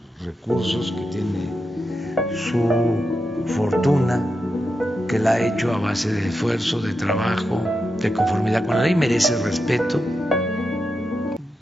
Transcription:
0.50 2.13 F#2 soft
0.50 2.16 A4 medium
0.66 0.88 E3 soft
0.81 1.02 C#4 soft
0.94 1.37 F#4 soft
1.21 1.43 E3 soft
1.35 1.57 C#4 soft
1.48 1.93 F#4 soft
1.76 1.98 E3 soft
1.90 2.12 C#4 soft
2.04 2.17 F#4 soft
2.17 3.72 G2 soft
2.17 2.71 C#5 medium
2.31 2.52 E3 soft
2.46 2.66 B3 soft
2.59 3.00 E4 soft
2.70 3.49 D5 medium
2.83 3.04 E3 soft
2.97 3.18 B3 soft
3.10 3.52 E4 soft
3.37 3.58 E3 soft
3.49 3.70 B3 soft
3.61 3.75 E4 soft
3.73 5.36 F#2 medium
3.73 4.80 A4 medium
3.88 4.09 F#3 soft
4.01 4.22 B3 soft
4.14 4.57 D4 soft
4.42 4.63 F#3 soft
4.53 4.76 B3 soft
4.66 5.13 D4 soft
4.80 5.39 B4 medium
4.96 5.19 F#3 soft
5.10 5.34 B3 soft
5.25 5.40 D4 soft
5.40 7.07 G2 soft
5.40 6.81 E5 medium
5.55 5.77 E3 soft
5.69 5.91 B3 soft
5.83 6.27 D4 soft
6.10 6.33 E3 soft
6.24 6.47 B3 soft
6.40 6.85 D4 soft
6.66 6.89 E3 soft
6.82 7.05 B3 soft
6.96 7.10 D4 soft
7.09 8.72 F#2 soft
7.09 7.67 C#5 medium
7.25 7.47 F#3 soft
7.38 7.61 A3 soft
7.53 7.98 E4 soft
7.65 8.21 E5 medium
7.81 8.03 F#3 soft
7.95 8.17 A3 soft
8.08 8.51 E4 soft
8.18 8.74 F#5 medium
8.32 8.55 F#3 soft
8.46 8.69 A3 soft
8.60 8.74 E4 soft
8.71 10.29 G2 soft
8.71 9.27 E5 medium
8.86 9.09 E3 soft
9.00 9.23 B3 soft
9.13 9.57 D4 soft
9.24 9.80 D5 medium
9.37 9.61 E3 soft
9.52 9.75 B3 soft
9.66 10.10 D4 soft
9.79 10.33 B4 medium
9.94 10.16 E3 soft
10.06 10.28 B3 soft
10.19 10.33 D4 soft
10.31 11.37 F#2 medium
10.31 11.37 C#5 medium
10.46 10.67 A3 soft
10.58 10.80 B3 soft
10.72 11.16 D4 soft
10.97 11.20 A3 soft
11.11 11.35 B3 soft
11.24 11.37 D4 soft

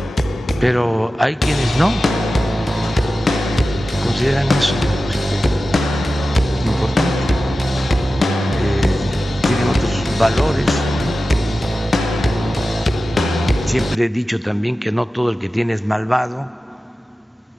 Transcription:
0.17 0.37 G1 medium
0.17 kick loud
0.17 closed hi-hat medium
0.49 0.68 G1 medium
0.49 kick medium
0.49 closed hi-hat medium
1.42 1.71 A1 loud
1.42 kick loud
1.42 crash loud
1.42 crash medium
1.73 2.02 A1 medium
1.73 crash medium
2.04 2.33 A1 medium
2.04 snare loud
2.04 crash medium
2.35 2.64 A1 medium
2.35 kick medium
2.35 crash medium
2.67 2.96 A1 medium
2.67 crash medium
2.82 snare soft
2.96 3.26 A1 medium
2.96 kick loud
2.96 crash medium
3.27 3.57 A1 medium
3.27 snare loud
3.27 crash medium
3.57 3.87 G1 medium
3.57 kick loud
3.57 crash medium
3.88 4.20 G1 loud
3.88 crash medium
4.20 4.50 G1 medium
4.20 crash medium
4.50 4.81 G1 medium
4.50 snare loud
4.50 crash medium
4.82 5.11 G1 medium
4.82 kick medium
4.82 crash medium
5.13 5.43 G1 medium
5.13 crash medium
5.43 5.73 G1 medium
5.43 kick medium
5.43 crash medium
5.74 6.04 D2 medium
5.74 snare loud
5.74 crash medium
6.05 6.35 D2 medium
6.05 crash medium
6.35 6.65 C2 loud
6.35 kick loud
6.35 crash medium
6.66 6.96 C2 medium
6.66 crash medium
6.96 7.26 C2 medium
6.96 snare loud
6.96 crash medium
7.29 7.57 C2 medium
7.29 kick medium
7.29 crash medium
7.58 7.88 C2 loud
7.58 crash medium
7.75 snare soft
7.91 8.20 C2 medium
7.91 kick medium
7.91 crash medium
8.20 8.50 G2 medium
8.20 snare loud
8.20 crash medium
8.51 8.81 C2 loud
8.51 crash medium
8.83 9.13 G1 loud
8.83 kick loud
8.83 crash medium
9.13 9.43 G1 medium
9.13 crash medium
9.44 9.74 G1 loud
9.44 snare loud
9.44 crash medium
9.74 10.05 G1 medium
9.74 kick medium
9.74 crash medium
10.05 10.36 G1 medium
10.05 crash medium
10.21 snare soft
10.37 10.67 G1 medium
10.37 kick medium
10.37 crash medium
10.68 10.98 D2 medium
10.68 snare loud
10.68 crash medium
10.98 11.28 G1 medium
10.98 crash medium
11.30 11.60 A1 loud
11.30 kick loud
11.30 crash medium
11.62 11.91 A1 medium
11.62 crash medium
11.93 12.22 A1 medium
11.93 snare loud
11.93 crash medium
12.24 12.53 A1 medium
12.24 kick medium
12.24 crash medium
12.55 12.85 A1 loud
12.55 crash medium
12.86 13.16 A1 medium
12.86 kick medium
12.86 crash medium
13.17 13.46 E2 medium
13.17 snare loud
13.17 crash medium
13.48 13.78 G1 medium
13.48 kick loud
13.48 crash medium
13.78 13.95 G1 loud
13.78 crash medium

